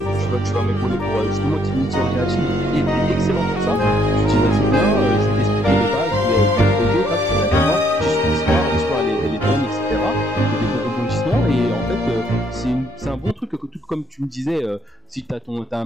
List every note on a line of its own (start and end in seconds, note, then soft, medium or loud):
0.00 0.50 G4 loud
0.00 0.51 G4 medium
0.00 0.52 G5 medium
0.04 1.94 G1 medium
0.04 1.89 G1 medium
0.04 1.89 G2 medium
0.04 0.23 D3 medium
0.04 0.28 G3 medium
0.04 0.24 A#3 medium
0.04 0.28 G4 medium
0.04 0.27 A#4 medium
0.04 0.22 D5 medium
0.04 0.28 A#5 medium
0.29 0.53 A#3 medium
0.29 0.53 A#4 medium
0.29 0.53 D5 medium
0.51 0.76 G3 medium
0.51 0.77 G4 medium
0.51 0.75 G#4 loud
0.51 0.77 G#4 loud
0.51 0.76 A#4 medium
0.51 0.61 G#5 loud
0.74 1.00 A#3 medium
0.74 0.88 G4 loud
0.74 0.88 G4 medium
0.74 1.00 A#4 medium
0.74 0.99 D5 medium
0.74 0.88 G5 medium
0.87 0.99 F4 medium
0.87 1.00 F5 medium
0.98 1.17 D3 medium
0.98 1.22 G3 medium
0.98 1.17 A#3 medium
0.98 1.69 G4 loud
0.98 1.69 G4 medium
0.98 1.22 G4 medium
0.98 1.21 A#4 medium
0.98 1.17 D5 medium
0.98 1.69 G5 loud
0.98 1.21 A#5 medium
1.21 1.47 A#3 medium
1.21 1.47 A#4 medium
1.21 1.46 D5 medium
1.47 1.71 G3 medium
1.47 1.71 G4 medium
1.47 1.70 A#4 medium
1.71 1.94 A#3 medium
1.71 1.94 A#4 medium
1.71 1.93 D5 medium
1.92 3.79 F#1 medium
1.92 3.80 F#1 medium
1.92 3.80 F#2 medium
1.92 2.09 D#3 medium
1.92 2.15 F#3 medium
1.92 2.09 A#3 medium
1.92 2.15 D#4 medium
1.92 2.04 F#4 loud
1.92 2.16 F#4 loud
1.92 2.10 D#5 medium
1.92 2.14 F#5 medium
1.92 2.01 F#5 loud
1.92 2.15 A#5 medium
2.15 2.41 A#3 medium
2.15 2.85 F4 loud
2.15 2.88 F4 medium
2.15 2.41 F#4 medium
2.15 2.39 D#5 medium
2.15 2.85 F5 loud
2.38 2.64 F#3 medium
2.38 2.64 D#4 medium
2.38 2.62 F#5 medium
2.63 2.87 A#3 medium
2.63 2.87 F#4 medium
2.63 2.86 D#5 medium
2.86 3.03 D#3 medium
2.86 3.09 F#3 medium
2.86 3.03 A#3 medium
2.86 3.35 D#4 loud
2.86 3.09 D#4 medium
2.86 3.34 D#4 loud
2.86 3.32 D#5 loud
2.86 3.03 D#5 medium
2.86 3.08 F#5 medium
2.86 3.08 A#5 medium
3.10 3.34 A#3 medium
3.10 3.34 F#4 medium
3.10 3.33 D#5 medium
3.32 3.57 F#3 medium
3.32 3.57 D#4 medium
3.32 3.57 A#4 loud
3.32 3.56 F#5 medium
3.32 3.56 A#5 loud
3.55 3.80 A#3 medium
3.55 3.68 F#4 loud
3.55 3.61 F#4 loud
3.55 3.80 F#4 medium
3.55 3.79 D#5 medium
3.59 3.69 F#5 medium
3.68 4.25 G#4 loud
3.68 4.27 G#4 loud
3.68 4.26 G#5 loud
3.77 5.62 G#1 loud
3.77 5.62 G#1 medium
3.77 5.61 G#2 loud
3.77 4.01 G#3 medium
3.77 3.97 C4 loud
3.77 4.01 D#4 medium
3.77 4.00 C5 medium
3.77 3.96 C5 medium
3.77 4.02 G#5 medium
3.82 3.97 D#3 loud
4.01 4.26 C4 medium
4.01 4.26 G#4 medium
4.01 4.25 D#5 medium
4.24 4.49 G#3 medium
4.24 4.50 D#4 medium
4.24 4.48 A#4 loud
4.24 4.52 A#4 loud
4.24 4.48 C5 medium
4.24 4.49 A#5 loud
4.47 4.72 C4 medium
4.47 4.60 G#4 loud
4.47 4.72 G#4 medium
4.47 4.62 G#4 loud
4.47 4.72 D#5 medium
4.47 4.61 G#5 loud
4.59 4.71 G4 loud
4.59 4.73 G5 loud
4.70 4.90 D#3 medium
4.70 4.94 G#3 medium
4.70 4.94 D#4 medium
4.70 4.95 G#4 loud
4.70 4.82 G#4 loud
4.70 4.93 C5 medium
4.70 4.89 C5 loud
4.70 4.95 G#5 loud
4.70 4.96 G#5 loud
4.75 4.90 C4 medium
4.93 5.19 C4 medium
4.93 5.17 G4 loud
4.93 5.18 G4 loud
4.93 5.18 G#4 medium
4.93 5.18 D#5 medium
4.98 5.19 G5 loud
5.16 5.41 G#3 medium
5.16 5.42 D#4 medium
5.16 5.64 G#4 loud
5.16 5.63 G#4 loud
5.16 5.42 C5 medium
5.16 5.66 G#5 loud
5.41 5.65 C4 medium
5.41 5.65 G#4 medium
5.41 5.65 D#5 medium
5.64 5.75 G1 loud
5.64 5.74 G1 loud
5.64 5.72 G2 loud
5.64 7.50 F3 loud
5.64 7.49 D4 loud
5.64 5.87 D4 loud
5.64 9.38 G4 loud
5.64 6.14 A#4 loud
5.64 6.11 A#4 loud
5.64 5.81 D5 loud
5.64 7.49 F5 loud
5.64 5.87 F5 loud
5.64 6.12 A#5 loud
6.10 6.21 G1 medium
6.10 6.20 G1 medium
6.10 6.20 G2 medium
6.10 6.20 G3 medium
6.10 6.57 C5 loud
6.10 6.59 C5 loud
6.10 6.60 C6 loud
6.34 6.44 G1 medium
6.34 6.44 G2 medium
6.34 6.42 A#3 medium
6.57 6.68 G1 loud
6.57 6.66 G2 loud
6.57 6.80 D4 loud
6.57 7.05 A#4 loud
6.57 7.08 A#4 loud
6.57 6.75 D5 loud
6.57 6.80 F5 loud
6.57 7.07 A#5 loud
6.82 6.92 G1 medium
6.82 6.91 G1 medium
6.82 6.91 G2 medium
6.82 6.90 A#3 medium
7.06 7.53 D5 loud
7.06 7.54 D5 loud
7.06 7.52 D6 loud
7.28 7.39 G1 loud
7.28 7.38 G1 medium
7.28 7.36 G2 medium
7.28 7.38 A#3 loud
7.52 7.60 D#2 loud
7.52 7.62 D#2 loud
7.52 11.29 D#3 loud
7.52 7.75 C#4 loud
7.52 9.43 C#4 loud
7.52 7.69 C#5 loud
7.52 9.42 D#5 loud
7.52 7.99 D#5 loud
7.52 8.02 D#5 loud
7.52 7.75 G5 medium
7.52 8.00 D#6 loud
8.00 8.08 D#2 medium
8.00 8.10 D#2 medium
8.00 8.09 G3 medium
8.00 8.46 A#4 loud
8.00 8.47 A#5 loud
8.24 8.33 D#2 medium
8.24 8.32 D#2 medium
8.24 8.34 D#2 medium
8.24 8.33 A#3 medium
8.47 8.55 D#2 loud
8.47 8.57 D#2 loud
8.47 8.70 C#4 loud
8.47 8.96 A#4 loud
8.47 8.94 A#4 loud
8.47 8.64 C#5 loud
8.47 8.70 G5 loud
8.47 8.94 A#5 loud
8.71 8.79 D#2 medium
8.71 8.81 D#2 medium
8.71 8.80 D#2 medium
8.71 8.80 A#3 medium
8.93 9.18 G4 loud
8.93 9.19 G4 loud
8.93 9.19 G5 loud
9.19 9.27 D#2 medium
9.19 9.29 D#2 medium
9.19 9.27 A#3 medium
9.40 9.52 G#1 loud
9.40 9.51 G#1 loud
9.40 9.49 G#2 loud
9.40 9.64 C4 loud
9.40 11.29 C4 medium
9.40 9.52 F4 loud
9.40 9.53 F4 loud
9.40 11.29 G#4 loud
9.40 10.81 C5 loud
9.40 11.29 C5 loud
9.40 9.65 F5 loud
9.40 10.80 G#5 medium
9.66 10.35 D#4 medium
9.66 10.36 D#4 loud
9.66 10.36 D#5 medium
9.89 9.99 G#1 medium
9.89 9.98 G#1 medium
9.89 9.97 G#2 medium
9.89 9.98 D#3 medium
10.12 10.23 G#1 medium
10.12 10.22 G#1 medium
10.12 10.21 G#2 medium
10.12 10.20 G#3 medium
10.35 10.46 G#1 medium
10.35 10.44 G#1 medium
10.35 10.44 G#2 loud
10.35 10.59 C4 medium
10.35 10.83 D4 loud
10.35 10.85 D4 loud
10.35 10.85 D5 loud
10.60 10.69 G#1 medium
10.60 10.70 G#1 medium
10.60 10.68 G#2 medium
10.60 10.68 G#3 medium
10.83 11.32 C4 loud
10.83 11.31 C4 medium
10.83 11.32 C5 medium
10.83 11.31 C5 medium
10.83 11.35 G#5 medium
11.08 11.18 G#1 medium
11.08 11.16 G#1 medium
11.08 11.16 G#2 medium
11.08 11.16 G#3 medium
11.31 11.40 A#1 medium
11.31 11.42 A#1 medium
11.31 11.40 A#2 medium
11.31 12.01 A#2 loud
11.31 12.98 F3 medium
11.31 12.74 A#3 loud
11.31 11.54 A#3 medium
11.31 12.74 A#3 medium
11.31 13.01 D4 medium
11.31 13.01 F4 medium
11.31 12.74 A#4 medium
11.31 12.98 D5 medium
11.31 13.05 D5 medium
11.31 13.02 F5 medium
11.80 11.90 A#1 medium
11.80 11.89 A#1 medium
11.80 11.89 A#2 medium
11.80 11.88 D3 medium
12.05 12.14 A#1 medium
12.05 12.13 A#1 medium
12.05 12.13 A#2 medium
12.05 12.13 F3 medium
12.29 12.39 A#1 medium
12.29 12.38 A#1 medium
12.29 12.37 A#2 medium
12.29 12.51 A#3 medium
12.53 12.63 A#1 medium
12.53 12.62 A#1 medium
12.53 12.63 A#2 medium
12.53 12.61 F3 medium
13.02 13.11 A#1 medium
13.02 13.11 A#2 medium
13.02 13.10 F3 medium
13.24 13.31 A#1 medium
13.24 13.31 A#2 medium
13.24 13.31 C4 medium
13.24 13.31 D4 medium
13.24 13.31 F4 medium
13.24 13.31 D5 medium
13.24 13.31 F5 medium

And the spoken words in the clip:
Tu vas, tu vas m'épauler pour justement Divinity Original Sin, il est, il est excellent pour ça. Ouais. Tu dis vas-y viens, euh, je vais t'expliquer les bases du, du RPG, tac, tu viens avec moi, tu suis l'histoire, l'histoire elle est, elle est bonne, etc. Il y a des bons rebondissements et en fait euh, c'est un bon truc, que- tout comme tu me disais, euh, si t'as ton t'as un